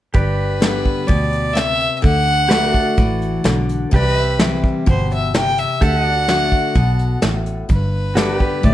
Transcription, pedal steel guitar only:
0.14 G4 B4 D5
2.49 G4 B4 D5
2.69 F#4
2.75 A4
3.94 G4 D5
4.21 E5
5.81 G4 A4 E5
6.01 F#4
6.08 D5
8.15 F#4 A4 D5
8.35 G4
8.42 B4

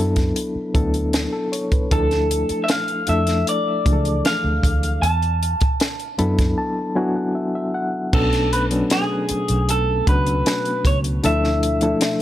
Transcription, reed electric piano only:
Already playing: F#3 B3 D4 E4 A4
0.74 F#3 B3 D4 E4 A4
1.33 A4
1.52 C#5
1.72 B4
1.91 F3 A3 D4 E4 A4
3.08 F3 A3 D4 E4 A4
3.85 E3 F3 A3 D4 G#4
3.93 A4
6.18 F#3 B3 D4 E4 A4 B5
6.58 A5
6.95 F#3 B3 D4 E4 F#4 G#5
7.16 F#5
7.35 E5
7.55 E5
7.74 F#5
8.13 F#3 B3 C#4 D4 A4
8.71 F#3 B3 C#4 D4 B4
10.07 F#3 B3 C#4 D4 F#4
11.23 F3 A3 D4 E4 A4
11.82 F3 A3 D4 E4 A4

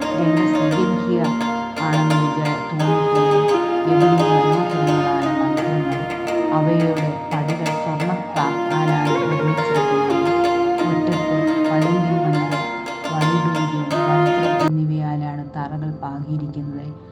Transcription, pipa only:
0.01 A#3 F4
0.37 A#3 F4
0.53 A#3 F4
0.71 A#3 F4
1.24 A#3 F4
1.41 A#3 F4
1.76 A#3 F4
1.93 A#3 F4
2.10 A#3 F4
2.45 A#3 F4
2.79 G#3 D#4
3.15 G#3 D#4
3.31 G#3 D#4
3.48 G#3 D#4
4.00 G#3 D#4
4.18 G#3 D#4
4.52 G#3 D#4
4.70 G#3 D#4
4.87 G#3 D#4
5.22 G#3 D#4
5.57 D#3 A#3
5.92 D#3 A#3
6.10 D#3 A#3
6.27 D#3 A#3
6.80 D#3 A#3
6.97 D#3 A#3
7.31 D#3 A#3
7.48 D#3 A#3
7.66 D#3 A#3
8.00 D#3 A#3
8.36 A#3 F4
8.70 A#3 F4
8.88 A#3 F4
9.05 A#3 F4
9.57 A#3 F4
9.74 A#3 F4
10.10 A#3 F4
10.25 A#3 F4
10.44 A#3 F4
10.78 A#3 F4
11.12 A#3 F4
11.47 A#3 F4
11.64 A#3 F4
11.82 A#3 F4
12.33 A#3 F4
12.51 A#3 F4
12.86 A#3 F4
13.04 A#3 F4
13.21 A#3 F4
13.55 A#3 F4
13.91 G#3 D#4
14.26 G#3 D#4
14.43 G#3 D#4
14.60 G#3 D#4

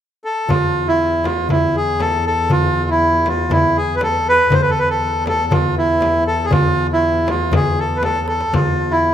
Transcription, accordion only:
0.24 A4
0.49 F4
0.88 E4
1.25 F4
1.51 E4
1.76 G#4
2.01 A4
2.26 A4
2.52 F4
2.91 E4
3.27 F4
3.52 E4
3.77 G#4
3.96 B4
4.03 A4
4.29 B4
4.53 C5
4.62 B4
4.70 A4
4.79 B4
4.90 A4
5.29 A4
5.52 F4
5.78 E4
6.27 A4
6.45 G#4
6.52 F4
6.93 E4
7.29 F4
7.55 G#4
7.79 A4
7.96 B4
8.04 A4
8.28 A4
8.54 F4
8.91 E4

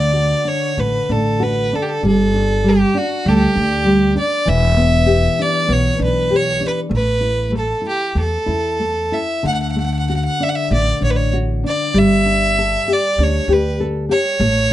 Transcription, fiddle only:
Already playing: D5
0.48 C#5
0.80 B4
1.11 A4
1.42 B4
1.75 A4
1.83 G4
1.88 A4
2.06 A4
2.68 G4
2.98 F#4
3.28 G4 A4
3.37 G4
4.18 D5
4.49 E5
5.42 D5
5.73 C#5
6.04 B4
6.36 C#5
6.67 B4
6.95 B4
7.57 A4
7.88 G4
8.19 A4
9.13 E5
9.47 F#5
9.54 F#5
9.62 F#5
9.71 F#5
9.80 F#5
9.86 F#5
9.94 F#5
9.99 F#5
10.09 F#5
10.16 F#5
10.25 F#5
10.43 E5
10.49 F#5
10.55 E5
10.73 D5
11.04 C#5
11.10 B4
11.16 C#5
11.67 D5
11.98 E5
12.92 D5
13.23 C#5
13.52 B4
14.11 C#5

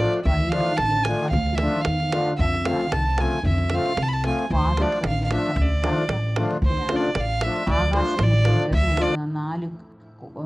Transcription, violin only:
Already playing: D5
0.25 E5
0.49 F5
0.78 A5
1.04 G#5
1.30 F5
1.55 E5
1.81 F5
2.38 E5
2.65 F5
2.92 A5
3.20 G#5
3.47 E5
3.75 F5
4.02 A5
4.08 B5
4.14 A5
4.27 G#5
4.53 C5
4.82 D5
5.08 F5
5.24 F5
5.34 E5
5.62 D5
6.66 C5
6.96 D5
7.20 F5
7.44 E5
7.72 D5
7.96 C5
8.23 D5
8.74 E5
9.02 D5

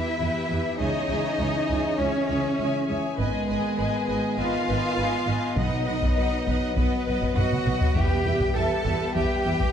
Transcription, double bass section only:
0.20 E2
0.50 E2
0.80 C#2
1.09 C#2
1.40 C#2
1.70 C#2
1.99 C#2
2.30 C#2
2.60 C#2
2.89 C#2
3.19 G#1
3.49 G#1
3.79 G#1
4.09 G#1
4.39 G#1
4.69 G#1
4.98 G#1
5.27 G#1
5.58 B1
5.87 B1
6.17 B1
6.47 B1
6.76 B1
7.07 B1
7.36 B1
7.66 B1
7.95 E2
8.25 E2
8.55 E2
8.85 E2
9.15 E2
9.45 E2

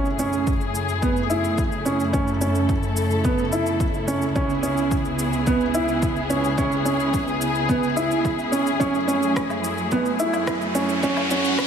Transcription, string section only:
Already playing: F#2 C#3 A3 E4 G#4
2.13 A4
4.35 C#2 B3 G#4
8.80 F#2 F#3 A3
11.03 F#4

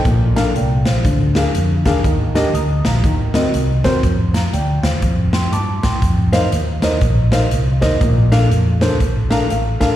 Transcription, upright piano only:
0.05 A#2
0.36 D4 A4 A#4 F5
0.55 D5 G5
0.86 C5 F5
1.05 D3
1.36 D4 G#4 A#4 F5
1.85 D4 G#4 A#4 F5
2.05 D#3
2.35 D4 G4 A#4 D#5
2.54 A#5 D#6
2.86 F5 A#5
3.04 D#3
3.35 C4 F#4 A#4 D#5
3.84 C4 F#4 A#4 C5
4.34 F5 A#5
4.53 D5 G5
4.83 C5 F5
5.33 G5 C6
5.52 A5 D6
5.83 G5 C6
6.33 D#4 A#4 C5 F5
6.83 D#4 A#4 C5 D#5
7.32 D#4 A#4 C5 F5
7.81 D#4 A#4 C5 D#5
8.02 A#2
8.32 D4 A4 A#4 F5
8.81 D4 A4 A#4 C5
9.30 D4 A4 A#4 F5 A#5
9.50 F5
9.80 D4 A4 A#4 F5

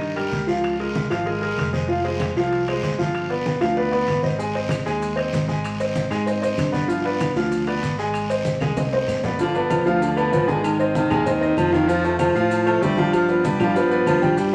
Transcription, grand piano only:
Already playing: D#3 D#4 D#5
0.16 G3 G4 A#4
0.47 F3 F4 F5
0.80 G#3 G#4 A#4
1.10 F3 F4 F5
1.26 G#3 G#4 A#4
1.41 G#3 G#4 A#4
1.73 G#3 G#4 C5
1.88 F3 F4 F5
2.04 G#3 G#4 C5
2.37 F3 F4 F5
2.68 G#3 G#4 C5
2.99 F3 F4 F5
3.30 B3 B4 D5
3.61 F3 F4 F5
3.77 B3 B4 D5
3.91 B3 B4 D5
4.23 C4 C5 D#5
4.38 G#3 G#4 G#5
4.55 C4 C5 D#5
4.86 G#3 G#4 G#5
5.16 C4 C5 D#5
5.48 G#3 G#4 G#5
5.80 C4 C5 D#5
6.10 G#3 G#4 G#5
6.26 C4 C5 D#5
6.42 C4 C5 D#5
6.72 B3 B4 D5
6.88 F3 F4 F5
7.05 B3 B4 D5
7.36 F3 F4 F5
7.67 B3 B4 D5
7.98 G#3 G#4 G#5
8.30 C4 C5 D#5
8.62 G#3 G#4 G#5
8.77 C4 C5 D#5
8.93 C4 C5 D#5
9.25 B3 B4 D5
9.40 F3 F4 F5
9.56 B3 B4 D5
9.86 F3 F4 F5
10.17 B3 B4 D5
10.32 B3 B4 D5
10.47 G#3 G#4 G#5
10.79 C4 C5 D#5
11.10 G#3 G#4 G#5
11.26 C4 C5 D#5
11.41 C4 C5 D#5
11.72 F3 F4 F5
11.88 F3 F4 F5
12.04 A3 A4 C5
12.35 F3 F4 F5
12.66 A3 A4 C5
12.82 A3 A4 C5
12.98 F3 F4 F5
13.29 B3 B4 D5
13.60 F3 F4 F5
13.76 B3 B4 D5
13.91 B3 B4 D5
14.22 G3 G4 G5
14.37 G3 G4 G5

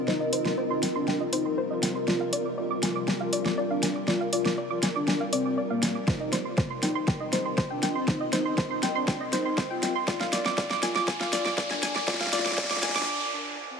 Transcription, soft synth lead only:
0.08 D#4
0.33 D#4
0.70 D#4
0.95 D4
1.33 D#4
1.71 F4
2.08 F4
2.83 F4
3.21 F4
3.71 D4
4.08 F4
4.33 F4
4.71 F4
4.96 D4
5.33 C4
5.70 A#3
6.08 D#4
6.83 D#4
7.21 D#4
7.71 D4
8.08 D#4
8.33 D#4
8.71 D#4
8.95 D4
9.33 D#4
9.71 F4
10.08 F4
10.83 F4
11.21 F4
11.70 D4
12.08 F4
12.33 F4
12.71 F4
12.95 D4
13.33 D4
13.70 C4

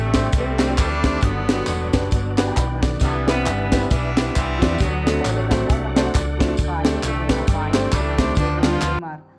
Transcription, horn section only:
Already playing: C3 A3
0.33 G3 A3 C4
0.77 G3 A3 D4
1.22 D3 F#3 B3
1.49 D3 F#3 B3
3.02 E3 G3 B3
3.28 E3 G3 B3
3.90 G3 B3 D4
4.35 E3 G3 C4
4.80 F#3 B3
5.25 C3 F#3 A3
7.03 C3 A3
7.48 G3 A3 C4
7.92 G3 A3 D4
8.36 F3 B3 D4
8.62 B3 F4

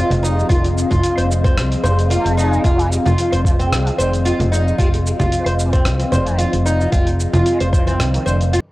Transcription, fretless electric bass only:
0.10 F1
0.50 F1
0.91 F1
1.18 F1
1.57 C2
1.84 F1
2.25 F1
2.64 F1
3.06 F1
3.33 F1
3.72 C2
3.98 F1
4.39 F1
4.78 F1
5.20 F1
5.46 F1
5.85 C2
6.12 F1
6.53 F1
6.92 F1
7.33 F1
7.61 F1
7.99 C2
8.26 F1

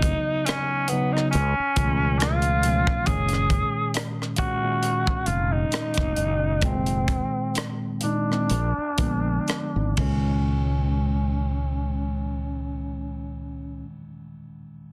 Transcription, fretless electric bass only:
Already playing: G#1
1.35 C#2
1.59 muted fretless electric bass stroke
1.77 C#2
3.07 F#1
5.08 muted fretless electric bass stroke
5.28 F1
5.98 F1
6.18 F#1
6.63 F1
8.51 A#1
8.78 muted fretless electric bass stroke
8.99 A#1
9.76 G#1
9.98 C#2

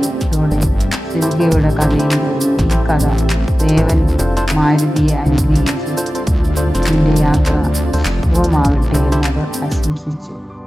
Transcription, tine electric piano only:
1.22 E4 G4 A4 C5
1.40 E4 G4 A4 C5
1.81 E4 G4 A4 C5
1.99 E4 G4 A4 C5
2.71 E4 G4 A4 C5
3.60 D4 F4 A4 C5
4.19 D4 F4 A4 C5
4.37 D4 F4 A4 C5
5.97 D4 F4 A4 C5
6.15 D4 F4 A4 C5
6.57 D4 F4 A4 C5
6.74 D4 F4 A4 C5
7.46 D4 F4 A4 C5
7.93 D4 F4 A4 C5
8.35 D4 F4 A4 C5
8.94 E4 G4 A4 C5
9.12 E4 G4 A4 C5

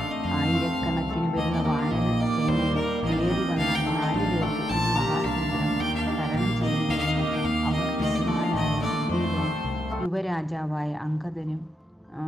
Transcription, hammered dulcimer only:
Already playing: A3 D4
0.00 F4 A4
0.52 A3 C4 F4 A4
1.08 A3 C4 F4 A4
1.64 A#3 D#4 G4 A#4
2.19 A#3 D#4 G4 A#4
2.75 A#3 D#4 G4 A#4
3.29 A#3 D#4 G4 A#4
3.84 A3 D4 F4 A4
4.40 A3 D4 F4 A4
4.96 A#3 D4 F4 A#4
5.51 A#3 D4 F4 A#4
6.05 A#3 D#4 G4 A#4
6.60 A#3 D#4 G4 A#4
7.15 A#3 D#4 G4 A#4
7.71 A#3 D#4 G4 A#4
8.26 A3 D4 F4 A4
8.80 A3 D4 F4 A4
9.36 A3 C4 F4 A4
9.90 A3 C4 F4 A4

